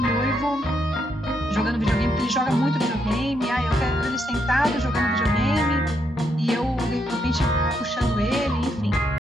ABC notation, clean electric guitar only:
X:1
M:6/8
L:1/8
Q:3/8=65
K:Ebmix
V:1 name="Clean electric guitar"
[CEA] [CE] [CE] [CE] [CE] [CE] | [G,B,F] [G,B,] [G,B,] [G,B,] [G,B,] [G,B,] | [G,B,F] [G,B,] [G,B,] [G,B,] [_G,D_G] [A,EA] | [F,B,E] [F,B,] [F,B,] [F,B,] [F,B,] [F,B,] |
[F,B,E] [F,B,] [F,B,] [F,B,] [F,B,] [A,DA] |]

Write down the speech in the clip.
noivo jogando videogame, porque ele joga muito videogame, ah, eu quero ele sentado jogando videogame, e eu, de repente, puxando ele, enfim,